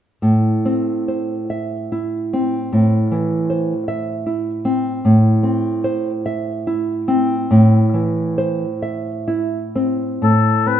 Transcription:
0.22 nylon-string guitar A2
0.65 nylon-string guitar C4
1.08 nylon-string guitar C5
1.50 nylon-string guitar E5
1.92 nylon-string guitar E4
2.33 nylon-string guitar C4
2.73 nylon-string guitar A2
3.12 nylon-string guitar E3
3.50 nylon-string guitar C5
3.88 nylon-string guitar E5
4.26 nylon-string guitar E4
4.65 nylon-string guitar C4
5.05 nylon-string guitar A2
5.43 nylon-string guitar C4
5.84 nylon-string guitar C5
6.26 nylon-string guitar E5
6.67 nylon-string guitar E4
7.08 nylon-string guitar C4
7.51 nylon-string guitar A2
7.94 nylon-string guitar E3
8.38 nylon-string guitar C5
8.82 nylon-string guitar E5
9.28 nylon-string guitar E4
9.76 nylon-string guitar C4
10.22 nylon-string guitar A2, oboe A4
10.67 nylon-string guitar C4, oboe B4

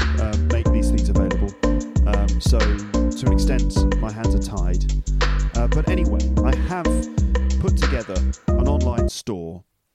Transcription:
Already playing: sub bass D2
0.00 clap, shaker
0.18 shaker
0.33 sub bass D#2, closed hi-hat, shaker
0.50 cross-stick, shaker
0.65 sub bass A#1, synth pluck A#3 D4 C5, kick, shaker
0.83 shaker
0.98 closed hi-hat, shaker
1.15 synth pluck A#3 D4 C5, kick, shaker
1.31 cross-stick, shaker
1.48 shaker
1.63 sub bass G#1, synth pluck A#3 D4 C5, cross-stick, closed hi-hat, shaker
1.81 shaker
1.96 sub bass A#1, kick, shaker
2.13 cross-stick, shaker
2.29 closed hi-hat, shaker
2.46 sub bass A#1, kick, shaker
2.61 cross-stick, clap, shaker
2.79 shaker
2.94 sub bass A#1, synth pluck A#3 D4 C5, closed hi-hat, shaker
3.11 shaker
3.26 sub bass G1, synth pluck G3 D4 B4, kick, shaker
3.44 shaker
3.59 closed hi-hat, shaker
3.76 sub bass G1, synth pluck G3 D4 B4, kick, shaker
3.92 cross-stick, shaker
4.09 shaker
4.24 sub bass F1, synth pluck G3 D4 B4, kick, closed hi-hat, shaker
4.42 shaker
4.57 sub bass G1, shaker
4.74 shaker
4.89 closed hi-hat, shaker
5.07 sub bass G1, shaker
5.22 cross-stick, clap, shaker
5.39 shaker
5.55 sub bass G#1, closed hi-hat, shaker
5.72 cross-stick, shaker
5.87 sub bass C2, synth pluck A#3 D#4 C5, kick, shaker
6.05 shaker
6.20 closed hi-hat, shaker
6.37 synth pluck A#3 D#4 C5, kick, shaker
6.53 cross-stick, shaker
6.70 shaker
6.85 sub bass A#1, synth pluck A#3 D#4 C5, cross-stick, closed hi-hat, shaker
7.03 shaker
7.18 sub bass C2, kick, shaker
7.35 cross-stick, shaker
7.50 closed hi-hat, shaker
7.68 sub bass C2, kick, shaker
7.83 cross-stick, clap, shaker
8.00 shaker
8.16 sub bass C2, closed hi-hat, shaker
8.33 shaker
8.48 sub bass D#2, synth pluck G3 F4 D#5, kick, shaker
8.66 shaker
8.81 closed hi-hat, shaker
8.98 sub bass C2, synth pluck G3 F4 D#5, kick, shaker

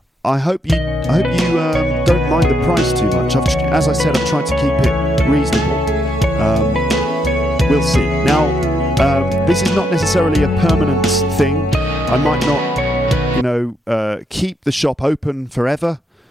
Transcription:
0.69 picked electric bass B1, clean electric guitar D#3, ambient pad B4 D#5 F#5 C#6, electric slide guitar D#5, kick, closed hi-hat
0.87 clean electric guitar C#4
1.04 picked electric bass B1, clean electric guitar B3, closed hi-hat
1.21 clean electric guitar C#4, electric slide guitar B4
1.38 clean electric guitar F#4, electric slide guitar B4, snare, closed hi-hat
1.57 clean electric guitar C#4
1.73 picked electric bass B1, clean electric guitar B3, electric slide guitar C#5, closed hi-hat
1.91 clean electric guitar C#4
2.08 picked electric bass B1, clean electric guitar D#3, electric slide guitar B4, kick, closed hi-hat
2.25 clean electric guitar C#4
2.42 picked electric bass B1, clean electric guitar B3, electric slide guitar G#4, kick, closed hi-hat
2.60 clean electric guitar C#4
2.77 picked electric bass B1, clean electric guitar F#4, electric slide guitar F#4, snare, closed hi-hat
2.94 clean electric guitar C#4
3.12 picked electric bass B1, clean electric guitar B3, closed hi-hat
3.29 clean electric guitar C#4
3.46 picked electric bass C#2, clean electric guitar E3, ambient pad A4 E5 G#5, electric slide guitar C#5, kick, closed hi-hat
3.64 clean electric guitar C#4
3.80 picked electric bass C#2, clean electric guitar A3, closed hi-hat
3.98 clean electric guitar C#4, electric slide guitar B4
4.14 electric slide guitar B4, snare, closed hi-hat
4.32 clean electric guitar C#4
4.49 picked electric bass C#2, clean electric guitar A3, electric slide guitar C#5, closed hi-hat
4.67 clean electric guitar C#4
4.84 picked electric bass C#2, clean electric guitar E3, electric slide guitar C#5, kick, closed hi-hat
5.01 clean electric guitar C#4
5.18 picked electric bass C#2, clean electric guitar A3, electric slide guitar A4, kick, closed hi-hat
5.36 clean electric guitar C#4
5.52 picked electric bass C#2, electric slide guitar A4, snare, closed hi-hat
5.70 clean electric guitar C#4
5.87 picked electric bass C#2, clean electric guitar A3, electric slide guitar G#4, closed hi-hat
6.05 clean electric guitar C#4
6.22 picked electric bass C#2, clean electric guitar E3, ambient pad B4 E5, electric slide guitar C#5, kick, closed hi-hat
6.39 clean electric guitar C#4
6.55 picked electric bass C#2, clean electric guitar B3, closed hi-hat
6.74 clean electric guitar C#4, electric slide guitar B4
6.90 clean electric guitar G#4, electric slide guitar B4, snare, closed hi-hat
7.08 clean electric guitar C#4
7.24 picked electric bass C#2, clean electric guitar B3, electric slide guitar C#5, closed hi-hat
7.43 clean electric guitar C#4
7.59 picked electric bass C#2, clean electric guitar E3, electric slide guitar B4, kick, closed hi-hat
7.77 clean electric guitar C#4
7.94 picked electric bass C#2, clean electric guitar B3, electric slide guitar G#4, kick, closed hi-hat
8.11 clean electric guitar C#4
8.28 picked electric bass C#2, electric slide guitar F#4, clean electric guitar G#4, snare, closed hi-hat
8.45 clean electric guitar C#4
8.62 picked electric bass C#2, clean electric guitar B3, closed hi-hat
8.80 clean electric guitar C#4
8.97 picked electric bass F#1, clean electric guitar F#3, ambient pad A4 F#5 C#6, electric slide guitar C#5, kick, closed hi-hat
9.14 clean electric guitar C#4
9.31 picked electric bass F#1, clean electric guitar A3, closed hi-hat
9.49 clean electric guitar C#4, electric slide guitar B4
9.65 electric slide guitar B4, snare, closed hi-hat
9.83 clean electric guitar C#4
9.95 electric slide guitar B4
10.00 picked electric bass F#1, clean electric guitar A3, electric slide guitar A4, closed hi-hat
10.17 clean electric guitar C#4
10.35 picked electric bass F#1, clean electric guitar F#3, kick, closed hi-hat
10.52 clean electric guitar C#4
10.69 picked electric bass F#1, clean electric guitar A3, kick, closed hi-hat
10.87 clean electric guitar C#4
11.04 picked electric bass F#1, snare, closed hi-hat
11.21 clean electric guitar C#4
11.38 picked electric bass F#1, clean electric guitar A3, closed hi-hat
11.55 clean electric guitar C#4
11.72 picked electric bass B1, overdriven electric guitar B2 F#3 C#4 D#4, clean electric guitar D#3, ambient pad B4 D#5, electric slide guitar D#5, kick, closed hi-hat
11.76 overdriven electric guitar F#4
11.90 clean electric guitar C#4
12.07 picked electric bass B1, clean electric guitar B3, closed hi-hat
12.24 clean electric guitar C#4, electric slide guitar B4
12.40 overdriven electric guitar F#3 C#4 D#4, clean electric guitar F#4, electric slide guitar B4, snare, closed hi-hat
12.46 overdriven electric guitar F#4
12.59 clean electric guitar C#4
12.76 picked electric bass B1, clean electric guitar B3, electric slide guitar C#5, closed hi-hat
12.94 clean electric guitar C#4
13.08 picked electric bass B1, overdriven electric guitar B2 F#3, clean electric guitar D#3, kick, closed hi-hat
13.12 overdriven electric guitar C#4 D#4, electric slide guitar B4
13.17 overdriven electric guitar F#4
13.28 clean electric guitar C#4

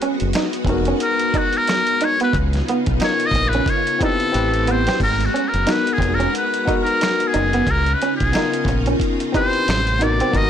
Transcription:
Already playing: string machine G#3 B3 F#4, muted trumpet B4
0.02 clean electric guitar C#4, closed hi-hat
0.20 fingered electric bass F#1, closed hi-hat
0.33 clean electric guitar D#4, finger snap, snare, closed hi-hat
0.53 closed hi-hat
0.65 fingered electric bass F1, tine electric piano B3 D#4, kick, closed hi-hat
0.69 tine electric piano F#4 A#4, muted clean electric guitar stroke
0.85 clean electric guitar C#4, closed hi-hat
1.00 muted trumpet A#4, closed hi-hat
1.19 closed hi-hat
1.34 clean electric guitar D#4, muted trumpet F#4, kick, closed hi-hat
1.53 closed hi-hat
1.57 muted trumpet A#4
1.68 finger snap, muted clean electric guitar stroke, snare, closed hi-hat
1.87 closed hi-hat
2.01 clean electric guitar D#4, muted trumpet C#5, closed hi-hat
2.20 clean electric guitar B3, muted trumpet B4, closed hi-hat
2.32 fingered electric bass C#2, string machine C#3 B3 D#4 F4, kick, closed hi-hat
2.53 snare, closed hi-hat
2.68 clean electric guitar B3, closed hi-hat
2.86 fingered electric bass B1, kick, closed hi-hat
3.00 tine electric piano B3 D#4 F4 A#4, clean electric guitar D#4, finger snap, snare, closed hi-hat
3.04 muted trumpet C#5
3.20 closed hi-hat
3.26 muted trumpet D#5
3.31 fingered electric bass A#1, kick, closed hi-hat
3.36 muted clean electric guitar stroke
3.48 muted trumpet B4
3.53 clean electric guitar C#4, closed hi-hat
3.66 muted trumpet C#5, kick, closed hi-hat
3.87 closed hi-hat
3.99 tine electric piano C4 E4 G4 B4, clean electric guitar D#4, kick, closed hi-hat
4.04 muted trumpet A4
4.20 closed hi-hat
4.32 fingered electric bass A1, string machine A3 C4 G4, tine electric piano C4 E4 G4 B4, closed hi-hat
4.36 muted clean electric guitar stroke
4.54 closed hi-hat
4.67 clean electric guitar B3, muted trumpet C5, closed hi-hat
4.87 clean electric guitar C4, snare, closed hi-hat
5.00 fingered electric bass G#1, string machine G#3 B3 F#4 A#5, muted trumpet A#4, kick, crash
5.20 closed hi-hat
5.26 muted trumpet F#4
5.34 clean electric guitar C#4, closed hi-hat
5.48 muted trumpet A#4
5.54 fingered electric bass F#1, closed hi-hat
5.66 tine electric piano B3 D#4 F#4 A#4, clean electric guitar D#4, finger snap, snare, closed hi-hat
5.71 muted trumpet B4
5.87 closed hi-hat
5.93 muted trumpet G#4
5.98 fingered electric bass F1, muted clean electric guitar stroke, kick, closed hi-hat
6.14 muted trumpet A#4
6.20 clean electric guitar C#4, closed hi-hat
6.35 muted trumpet B4, closed hi-hat
6.54 closed hi-hat
6.65 tine electric piano B3 D#4 F#4, clean electric guitar D#4, kick, closed hi-hat
6.69 tine electric piano A#4
6.82 muted trumpet A#4
6.87 closed hi-hat
7.01 finger snap, muted clean electric guitar stroke, snare, closed hi-hat
7.20 closed hi-hat
7.27 muted trumpet G#4
7.34 fingered electric bass F#1, clean electric guitar D#4, closed hi-hat
7.53 clean electric guitar B3, closed hi-hat
7.66 fingered electric bass C#2, string machine C#3 C#4 D#4 F4, kick, closed hi-hat
7.71 muted trumpet A#4
7.86 closed hi-hat
7.94 muted trumpet B4
8.02 clean electric guitar C#4, closed hi-hat
8.16 muted trumpet G#4
8.20 fingered electric bass B1, kick, closed hi-hat
8.32 tine electric piano B3 D#4 F4, clean electric guitar D#4, finger snap, snare, closed hi-hat
8.37 tine electric piano A#4
8.54 closed hi-hat
8.65 fingered electric bass A#1, kick, closed hi-hat
8.69 muted clean electric guitar stroke
8.86 clean electric guitar C#4, closed hi-hat
9.00 kick, closed hi-hat
9.20 closed hi-hat
9.32 tine electric piano C4 E4 G4, clean electric guitar D#4, kick, closed hi-hat
9.36 tine electric piano B4, muted trumpet C5
9.53 closed hi-hat
9.67 fingered electric bass A1, string machine C3 G3, finger snap, muted clean electric guitar stroke, snare, closed hi-hat
9.87 closed hi-hat
9.99 tine electric piano B3 D#4 F#4, clean electric guitar D#4, closed hi-hat
10.03 tine electric piano A#4, muted trumpet D5
10.20 clean electric guitar C4, closed hi-hat
10.32 fingered electric bass G#1, string machine G#3 B3 F#4 A#5, tine electric piano B3 D#4 F#4, kick, closed hi-hat
10.36 tine electric piano A#4, muted trumpet D#5

